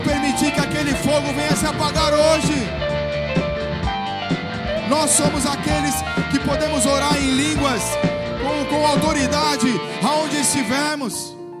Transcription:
Already playing: overdriven electric guitar D#3 G3 A#3 D#4
0.09 picked electric bass A#1, overdriven electric guitar A#2, electric slide guitar G5, kick, closed hi-hat
0.32 picked electric bass A#1, overdriven electric guitar D4, closed hi-hat
0.46 electric slide guitar F5
0.56 picked electric bass A#1, overdriven electric guitar A#3, snare, closed hi-hat
0.69 high conga
0.80 overdriven electric guitar F3, closed hi-hat, low conga
0.91 electric slide guitar E5, kick
1.02 picked electric bass A#1, overdriven electric guitar D4, closed hi-hat
1.26 picked electric bass A#1, overdriven electric guitar A#3, closed hi-hat
1.39 electric slide guitar F5
1.49 picked electric bass G2, overdriven electric guitar D3, electric slide guitar F5, snare, closed hi-hat
1.61 kick
1.72 picked electric bass A#1, overdriven electric guitar F3, closed hi-hat, low conga
1.84 high conga
1.95 picked electric bass D2, overdriven electric guitar D3, kick, closed hi-hat
2.00 electric slide guitar D5
2.19 picked electric bass D2, overdriven electric guitar D4, closed hi-hat, high conga, low conga
2.34 electric slide guitar E5
2.42 picked electric bass D2, overdriven electric guitar A3, snare, closed hi-hat, low conga
2.55 high conga
2.65 picked electric bass D2, overdriven electric guitar F3, closed hi-hat, low conga
2.77 electric slide guitar D5, kick
2.89 picked electric bass D2, overdriven electric guitar D4, closed hi-hat, high conga
3.12 picked electric bass D2, overdriven electric guitar A3, closed hi-hat
3.29 electric slide guitar C5
3.35 picked electric bass D2, overdriven electric guitar D3, snare, closed hi-hat
3.41 electric slide guitar D5
3.48 kick
3.59 picked electric bass D2, overdriven electric guitar F3, snare, closed hi-hat, low conga
3.72 high conga
3.83 picked electric bass G1, overdriven electric guitar G2, kick, closed hi-hat
3.87 electric slide guitar G5
4.06 picked electric bass G1, overdriven electric guitar D4, closed hi-hat
4.22 electric slide guitar F5
4.29 picked electric bass G1, overdriven electric guitar B3, snare, closed hi-hat
4.42 high conga
4.54 overdriven electric guitar G3, closed hi-hat, low conga
4.65 electric slide guitar E5, kick
4.75 picked electric bass G1, overdriven electric guitar D4, closed hi-hat
5.00 picked electric bass G1, overdriven electric guitar B3, closed hi-hat
5.15 electric slide guitar F5
5.23 picked electric bass F2, overdriven electric guitar D3, electric slide guitar F5, snare, closed hi-hat
5.35 kick
5.46 picked electric bass G1, overdriven electric guitar G3, closed hi-hat, low conga
5.58 high conga
5.70 picked electric bass D#2, overdriven electric guitar D#3, electric slide guitar G5, kick, closed hi-hat
5.92 picked electric bass D#2, overdriven electric guitar D#4, closed hi-hat
6.07 electric slide guitar F5
6.16 picked electric bass D#2, overdriven electric guitar A#3, snare, closed hi-hat
6.29 high conga
6.40 picked electric bass D#2, overdriven electric guitar G3, closed hi-hat, low conga
6.51 electric slide guitar D#5, kick
6.63 picked electric bass D#2, overdriven electric guitar D#4, closed hi-hat
6.86 picked electric bass D#2, overdriven electric guitar A#3, closed hi-hat
7.00 electric slide guitar F5
7.10 picked electric bass D#2, overdriven electric guitar D#3, electric slide guitar F5, snare, closed hi-hat
7.21 kick
7.33 picked electric bass A1, overdriven electric guitar G3, closed hi-hat, low conga
7.56 picked electric bass A#1, overdriven electric guitar A#2, electric slide guitar E5, kick, closed hi-hat
7.79 picked electric bass A#1, overdriven electric guitar D4, closed hi-hat
7.92 electric slide guitar D5
8.01 picked electric bass A#1, overdriven electric guitar A#3, snare, closed hi-hat
8.15 high conga
8.25 overdriven electric guitar F3, closed hi-hat, low conga
8.37 electric slide guitar C5, kick
8.47 picked electric bass A#1, overdriven electric guitar D4, closed hi-hat
8.71 picked electric bass A#1, overdriven electric guitar A#3, closed hi-hat
8.84 electric slide guitar D5
8.95 picked electric bass G2, overdriven electric guitar D3, snare, closed hi-hat
9.07 kick, snare
9.18 picked electric bass E2, overdriven electric guitar F3, electric slide guitar D5, closed hi-hat, low conga
9.31 high conga
9.41 overdriven electric guitar D3, electric slide guitar A4
9.65 overdriven electric guitar D4
9.88 overdriven electric guitar A3
10.11 overdriven electric guitar F3
10.34 overdriven electric guitar D4
10.58 overdriven electric guitar A3
10.81 overdriven electric guitar D3

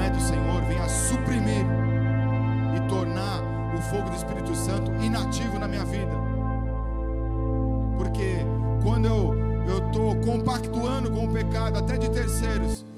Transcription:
Already playing: synth drone A1 A2, synth texture C4 C5
7.92 synth drone A1 A2, synth texture A3 A4

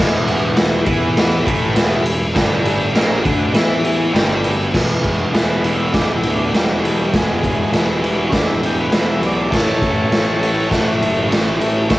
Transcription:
Already playing: distorted electric guitar E2 E3, transistor combo organ B4 E5 G#5
0.00 picked electric bass E1
0.25 transistor combo organ B4 E5 G#5, ride
0.57 transistor combo organ B4 E5 G#5, snare, ride
0.86 picked electric bass E2, distorted electric guitar E3 E4, transistor combo organ B4 E5 G#5, kick, ride
1.17 transistor combo organ B4 E5 F#5, snare, ride
1.45 picked electric bass A1, distorted electric guitar A2 A3, transistor combo organ B4 E5, kick, ride
1.49 transistor combo organ G#5
1.74 picked electric bass E1, distorted electric guitar E2 E3, transistor combo organ B4 E5 G#5, snare, ride
2.03 picked electric bass E1, distorted electric guitar E2, transistor combo organ B4 E5 G#5, ride
2.33 picked electric bass G1, distorted electric guitar G2 G3, transistor combo organ B4 E5 G#5, kick, snare, ride
2.63 transistor combo organ B4 E5 G#5, ride
2.94 picked electric bass A#1, distorted electric guitar A#2 A#3, transistor combo organ B4 E5 G#5, snare, ride
3.23 picked electric bass D2, distorted electric guitar D3 D4, transistor combo organ B4 E5 G#5, kick, ride
3.53 picked electric bass E2, distorted electric guitar E3 E4, transistor combo organ B4 E5 G#5, snare, ride
3.84 transistor combo organ B4 E5 G#5, ride
4.12 picked electric bass G1, distorted electric guitar G2 G3, transistor combo organ B4 E5 G#5, snare, ride
4.44 transistor combo organ B4 E5 G#5, ride
4.72 picked electric bass E1, distorted electric guitar E2 B2 E3, transistor combo organ G#4 B4 E5, kick, snare, crash
5.02 picked electric bass E1, transistor combo organ G#4 B4 C#5, kick, ride
5.32 picked electric bass E1, distorted electric guitar E2 B2 E3, transistor combo organ G#4 B4 E5, snare, ride
5.62 distorted electric guitar E2 B2 E3, transistor combo organ G#4 B4 E5, ride
5.75 transistor combo organ E4
5.92 picked electric bass E1, distorted electric guitar E2 B2 E3, transistor combo organ D4 G#4 B4 E5, kick, snare, ride
6.16 transistor combo organ E4
6.23 picked electric bass D2, transistor combo organ G#4 B4 E5, ride
6.35 transistor combo organ D4
6.52 picked electric bass E1, distorted electric guitar E2 B2 E3, transistor combo organ G#4 B4 E5, snare, ride
6.56 transistor combo organ G3
6.82 picked electric bass E1, distorted electric guitar E2 B2 E3, transistor combo organ G#4 B4 E5, ride
6.95 transistor combo organ G3
7.13 picked electric bass E1, distorted electric guitar E2 B2 E3, transistor combo organ G#3 G#4 B4 E5, kick, snare, ride
7.41 transistor combo organ G#4 B4 E5, kick, ride
7.72 picked electric bass E1, distorted electric guitar E2 B2 E3, transistor combo organ G#4 B4 E5, snare, ride
8.01 picked electric bass E1, distorted electric guitar E2 B2 E3, transistor combo organ G#4 B4 D5, ride
8.30 picked electric bass E1, distorted electric guitar E2 B2 E3, transistor combo organ C#4 G#4 B4 D5, kick, snare, ride
8.34 transistor combo organ D4
8.47 transistor combo organ E4
8.60 transistor combo organ G#4 B4 E5, ride
8.66 transistor combo organ G4
8.80 transistor combo organ B4
8.90 picked electric bass E1, distorted electric guitar E2 B2 E3, transistor combo organ G#4 B4 E5, snare, ride
9.12 transistor combo organ E5
9.19 picked electric bass B1, distorted electric guitar E2 B2, transistor combo organ G#4 B4 C#5
9.23 distorted electric guitar E3, transistor combo organ D5, ride
9.49 picked electric bass A1, distorted electric guitar A2 E3 A3, transistor combo organ A4 C#5 E5, kick
9.53 transistor combo organ A4 C#5, snare, crash
9.81 picked electric bass A1, transistor combo organ A4 C#5 F#5, kick, ride
10.09 picked electric bass A1, distorted electric guitar A2 E3 A3, transistor combo organ A4 C#5 E5, snare, ride
10.39 distorted electric guitar A2 E3 A3, transistor combo organ A4 C#5 F#5, ride
10.68 picked electric bass A1, distorted electric guitar A2 E3 A3, transistor combo organ A4 C#5 F#5, kick
10.72 snare, ride
10.99 picked electric bass F#1, transistor combo organ A4 C#5 E5, ride
11.28 picked electric bass A1, distorted electric guitar A2 E3 A3, transistor combo organ A4 C#5 E5
11.32 snare, ride
11.58 picked electric bass A1, distorted electric guitar A2 E3 A3, transistor combo organ A4 C#5 E5, ride
11.88 picked electric bass A1, distorted electric guitar A2 E3 A3, transistor combo organ A4 C#5 E5, kick, snare, ride

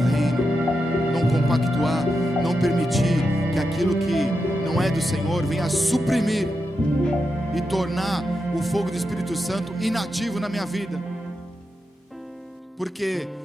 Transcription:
Already playing: upright piano B1 B2, cello F3, string section G3 D5 F5
0.11 upright piano D4
0.38 cello E3, upright piano G4
0.68 upright piano F5
0.94 upright piano G4
1.22 upright piano B1, cello D3
1.50 upright piano B2
1.64 cello F3
1.79 upright piano D4
2.07 upright piano G4
2.36 upright piano F5
2.64 upright piano G4
2.93 upright piano C2, cello E3, string section G3 E4
3.22 upright piano G2
3.51 upright piano D4
3.82 cello G3, upright piano G4
4.12 upright piano E5
4.29 cello F3
4.44 upright piano G4
4.75 upright piano C2, cello E3
5.08 upright piano G2
5.24 cello D3
5.41 upright piano D4
5.73 cello E3, upright piano G4
6.07 upright piano E5
6.42 upright piano G4
6.78 upright piano D2, cello F3, string section A3 F4 C5
6.85 upright piano D3
6.91 upright piano C4
6.99 upright piano F4
7.06 upright piano D5
7.13 upright piano F5

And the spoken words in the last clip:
reino. Não compactuar, não permitir que aquilo que não é do Senhor venha suprimir e tornar o fogo do Espírito Santo inativo na minha vida. Porque